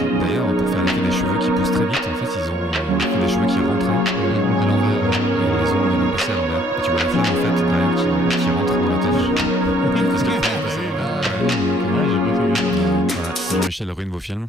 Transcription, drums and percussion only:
0, 0, Header, 1, 2, 480
1, 0, Start_track
1, 0, Tempo, 530973
1, 322, Time_signature, 4, 2, 24, 8
1, 12360, End_track
2, 0, Start_track
2, 0, Title_t, "Drums"
2, 801, Note_on_c, 9, 39, 106
2, 892, Note_off_c, 9, 39, 0
2, 1761, Note_on_c, 9, 39, 105
2, 1852, Note_off_c, 9, 39, 0
2, 2480, Note_on_c, 9, 39, 51
2, 2571, Note_off_c, 9, 39, 0
2, 2722, Note_on_c, 9, 39, 105
2, 2812, Note_off_c, 9, 39, 0
2, 3681, Note_on_c, 9, 39, 99
2, 3772, Note_off_c, 9, 39, 0
2, 4642, Note_on_c, 9, 39, 99
2, 4733, Note_off_c, 9, 39, 0
2, 5602, Note_on_c, 9, 39, 97
2, 5692, Note_off_c, 9, 39, 0
2, 6320, Note_on_c, 9, 39, 52
2, 6411, Note_off_c, 9, 39, 0
2, 6560, Note_on_c, 9, 39, 102
2, 6651, Note_off_c, 9, 39, 0
2, 7520, Note_on_c, 9, 39, 104
2, 7610, Note_off_c, 9, 39, 0
2, 8479, Note_on_c, 9, 39, 106
2, 8569, Note_off_c, 9, 39, 0
2, 9440, Note_on_c, 9, 39, 102
2, 9530, Note_off_c, 9, 39, 0
2, 10161, Note_on_c, 9, 39, 57
2, 10251, Note_off_c, 9, 39, 0
2, 10400, Note_on_c, 9, 39, 106
2, 10490, Note_off_c, 9, 39, 0
2, 11359, Note_on_c, 9, 39, 109
2, 11450, Note_off_c, 9, 39, 0
2, 11839, Note_on_c, 9, 38, 46
2, 11839, Note_on_c, 9, 42, 64
2, 11839, Note_on_c, 9, 69, 47
2, 11929, Note_off_c, 9, 38, 0
2, 11929, Note_off_c, 9, 42, 0
2, 11930, Note_off_c, 9, 69, 0
2, 11970, Note_on_c, 9, 69, 25
2, 12061, Note_off_c, 9, 69, 0
2, 12077, Note_on_c, 9, 69, 79
2, 12078, Note_on_c, 9, 46, 93
2, 12168, Note_off_c, 9, 69, 0
2, 12169, Note_off_c, 9, 46, 0
2, 12207, Note_on_c, 9, 42, 48
2, 12209, Note_on_c, 9, 69, 39
2, 12298, Note_off_c, 9, 42, 0
2, 12299, Note_off_c, 9, 69, 0
2, 12318, Note_on_c, 9, 38, 47
2, 12318, Note_on_c, 9, 42, 64
2, 12321, Note_on_c, 9, 69, 48
2, 12360, Note_off_c, 9, 38, 0
2, 12360, Note_off_c, 9, 42, 0
2, 12360, Note_off_c, 9, 69, 0
2, 12360, End_track
0, 0, End_of_file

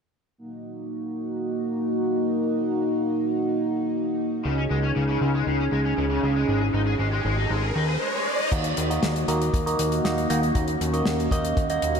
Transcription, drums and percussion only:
0, 0, Header, 1, 2, 480
1, 0, Start_track
1, 0, Key_signature, -6, "minor"
1, 0, Tempo, 508475
1, 363, Time_signature, 4, 2, 24, 8
1, 11324, End_track
2, 0, Start_track
2, 0, Title_t, "Drums"
2, 8041, Note_on_c, 9, 36, 111
2, 8044, Note_on_c, 9, 42, 68
2, 8044, Note_on_c, 9, 49, 94
2, 8135, Note_off_c, 9, 36, 0
2, 8138, Note_off_c, 9, 42, 0
2, 8138, Note_off_c, 9, 49, 0
2, 8157, Note_on_c, 9, 42, 56
2, 8251, Note_off_c, 9, 42, 0
2, 8280, Note_on_c, 9, 42, 102
2, 8375, Note_off_c, 9, 42, 0
2, 8410, Note_on_c, 9, 42, 55
2, 8505, Note_off_c, 9, 42, 0
2, 8521, Note_on_c, 9, 38, 114
2, 8521, Note_on_c, 9, 42, 73
2, 8615, Note_off_c, 9, 38, 0
2, 8616, Note_off_c, 9, 42, 0
2, 8647, Note_on_c, 9, 42, 52
2, 8741, Note_off_c, 9, 42, 0
2, 8764, Note_on_c, 9, 42, 88
2, 8858, Note_off_c, 9, 42, 0
2, 8889, Note_on_c, 9, 42, 53
2, 8983, Note_off_c, 9, 42, 0
2, 9002, Note_on_c, 9, 36, 101
2, 9006, Note_on_c, 9, 42, 70
2, 9096, Note_off_c, 9, 36, 0
2, 9101, Note_off_c, 9, 42, 0
2, 9130, Note_on_c, 9, 42, 54
2, 9224, Note_off_c, 9, 42, 0
2, 9242, Note_on_c, 9, 42, 100
2, 9337, Note_off_c, 9, 42, 0
2, 9364, Note_on_c, 9, 42, 57
2, 9459, Note_off_c, 9, 42, 0
2, 9486, Note_on_c, 9, 38, 103
2, 9487, Note_on_c, 9, 42, 75
2, 9581, Note_off_c, 9, 38, 0
2, 9581, Note_off_c, 9, 42, 0
2, 9609, Note_on_c, 9, 42, 51
2, 9703, Note_off_c, 9, 42, 0
2, 9724, Note_on_c, 9, 42, 99
2, 9818, Note_off_c, 9, 42, 0
2, 9847, Note_on_c, 9, 42, 49
2, 9942, Note_off_c, 9, 42, 0
2, 9960, Note_on_c, 9, 36, 114
2, 9960, Note_on_c, 9, 42, 76
2, 10054, Note_off_c, 9, 36, 0
2, 10055, Note_off_c, 9, 42, 0
2, 10079, Note_on_c, 9, 42, 54
2, 10173, Note_off_c, 9, 42, 0
2, 10206, Note_on_c, 9, 42, 83
2, 10301, Note_off_c, 9, 42, 0
2, 10324, Note_on_c, 9, 42, 53
2, 10419, Note_off_c, 9, 42, 0
2, 10436, Note_on_c, 9, 38, 123
2, 10449, Note_on_c, 9, 42, 74
2, 10530, Note_off_c, 9, 38, 0
2, 10543, Note_off_c, 9, 42, 0
2, 10572, Note_on_c, 9, 42, 58
2, 10666, Note_off_c, 9, 42, 0
2, 10679, Note_on_c, 9, 36, 97
2, 10688, Note_on_c, 9, 42, 92
2, 10773, Note_off_c, 9, 36, 0
2, 10783, Note_off_c, 9, 42, 0
2, 10805, Note_on_c, 9, 42, 56
2, 10900, Note_off_c, 9, 42, 0
2, 10921, Note_on_c, 9, 36, 119
2, 10925, Note_on_c, 9, 42, 72
2, 11016, Note_off_c, 9, 36, 0
2, 11019, Note_off_c, 9, 42, 0
2, 11042, Note_on_c, 9, 42, 58
2, 11136, Note_off_c, 9, 42, 0
2, 11161, Note_on_c, 9, 42, 97
2, 11255, Note_off_c, 9, 42, 0
2, 11280, Note_on_c, 9, 42, 50
2, 11324, Note_off_c, 9, 42, 0
2, 11324, End_track
0, 0, End_of_file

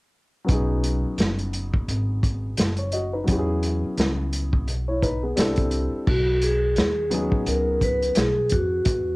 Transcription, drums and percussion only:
0, 0, Header, 1, 2, 480
1, 0, Start_track
1, 0, Key_signature, 5, "major"
1, 0, Tempo, 697674
1, 336, Time_signature, 4, 2, 24, 8
1, 6301, End_track
2, 0, Start_track
2, 0, Title_t, "Drums"
2, 333, Note_on_c, 9, 42, 75
2, 336, Note_on_c, 9, 36, 93
2, 402, Note_off_c, 9, 42, 0
2, 405, Note_off_c, 9, 36, 0
2, 575, Note_on_c, 9, 42, 68
2, 644, Note_off_c, 9, 42, 0
2, 812, Note_on_c, 9, 42, 63
2, 828, Note_on_c, 9, 38, 97
2, 881, Note_off_c, 9, 42, 0
2, 897, Note_off_c, 9, 38, 0
2, 955, Note_on_c, 9, 42, 40
2, 1023, Note_off_c, 9, 42, 0
2, 1055, Note_on_c, 9, 42, 65
2, 1124, Note_off_c, 9, 42, 0
2, 1195, Note_on_c, 9, 36, 77
2, 1264, Note_off_c, 9, 36, 0
2, 1297, Note_on_c, 9, 42, 59
2, 1366, Note_off_c, 9, 42, 0
2, 1536, Note_on_c, 9, 36, 75
2, 1539, Note_on_c, 9, 42, 59
2, 1604, Note_off_c, 9, 36, 0
2, 1608, Note_off_c, 9, 42, 0
2, 1771, Note_on_c, 9, 42, 93
2, 1786, Note_on_c, 9, 38, 100
2, 1840, Note_off_c, 9, 42, 0
2, 1855, Note_off_c, 9, 38, 0
2, 1904, Note_on_c, 9, 42, 41
2, 1973, Note_off_c, 9, 42, 0
2, 2008, Note_on_c, 9, 42, 65
2, 2077, Note_off_c, 9, 42, 0
2, 2254, Note_on_c, 9, 42, 76
2, 2257, Note_on_c, 9, 36, 87
2, 2323, Note_off_c, 9, 42, 0
2, 2326, Note_off_c, 9, 36, 0
2, 2496, Note_on_c, 9, 42, 70
2, 2565, Note_off_c, 9, 42, 0
2, 2734, Note_on_c, 9, 42, 66
2, 2750, Note_on_c, 9, 38, 99
2, 2803, Note_off_c, 9, 42, 0
2, 2819, Note_off_c, 9, 38, 0
2, 2977, Note_on_c, 9, 42, 68
2, 3046, Note_off_c, 9, 42, 0
2, 3116, Note_on_c, 9, 36, 76
2, 3185, Note_off_c, 9, 36, 0
2, 3217, Note_on_c, 9, 42, 61
2, 3286, Note_off_c, 9, 42, 0
2, 3457, Note_on_c, 9, 36, 70
2, 3460, Note_on_c, 9, 42, 60
2, 3525, Note_off_c, 9, 36, 0
2, 3528, Note_off_c, 9, 42, 0
2, 3693, Note_on_c, 9, 42, 97
2, 3708, Note_on_c, 9, 38, 99
2, 3762, Note_off_c, 9, 42, 0
2, 3777, Note_off_c, 9, 38, 0
2, 3824, Note_on_c, 9, 42, 46
2, 3836, Note_on_c, 9, 36, 83
2, 3893, Note_off_c, 9, 42, 0
2, 3905, Note_off_c, 9, 36, 0
2, 3928, Note_on_c, 9, 42, 62
2, 3997, Note_off_c, 9, 42, 0
2, 4176, Note_on_c, 9, 49, 72
2, 4178, Note_on_c, 9, 36, 98
2, 4245, Note_off_c, 9, 49, 0
2, 4246, Note_off_c, 9, 36, 0
2, 4414, Note_on_c, 9, 42, 74
2, 4483, Note_off_c, 9, 42, 0
2, 4650, Note_on_c, 9, 42, 68
2, 4666, Note_on_c, 9, 38, 102
2, 4719, Note_off_c, 9, 42, 0
2, 4735, Note_off_c, 9, 38, 0
2, 4892, Note_on_c, 9, 42, 70
2, 4960, Note_off_c, 9, 42, 0
2, 5034, Note_on_c, 9, 36, 78
2, 5103, Note_off_c, 9, 36, 0
2, 5134, Note_on_c, 9, 42, 63
2, 5203, Note_off_c, 9, 42, 0
2, 5375, Note_on_c, 9, 36, 76
2, 5377, Note_on_c, 9, 42, 62
2, 5444, Note_off_c, 9, 36, 0
2, 5445, Note_off_c, 9, 42, 0
2, 5520, Note_on_c, 9, 42, 46
2, 5589, Note_off_c, 9, 42, 0
2, 5608, Note_on_c, 9, 42, 95
2, 5622, Note_on_c, 9, 38, 95
2, 5676, Note_off_c, 9, 42, 0
2, 5691, Note_off_c, 9, 38, 0
2, 5844, Note_on_c, 9, 42, 68
2, 5863, Note_on_c, 9, 36, 79
2, 5913, Note_off_c, 9, 42, 0
2, 5931, Note_off_c, 9, 36, 0
2, 6089, Note_on_c, 9, 42, 82
2, 6095, Note_on_c, 9, 36, 99
2, 6158, Note_off_c, 9, 42, 0
2, 6164, Note_off_c, 9, 36, 0
2, 6301, End_track
0, 0, End_of_file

